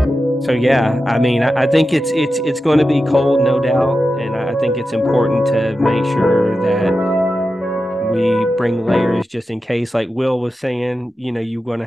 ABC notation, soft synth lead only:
X:1
M:4/4
L:1/16
Q:"Swing 16ths" 1/4=78
K:C#m
V:1 name="Soft synth lead"
B4 e3 c3 B3 z3 | c4 B3 c B c c3 z3 | B4 e3 c3 B3 z3 |]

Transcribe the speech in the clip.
so yeah, I mean I, think it's it's it's going to be cold, no doubt. And I, I think it's important to make sure that we bring layers just in case like will was saying you know you're going to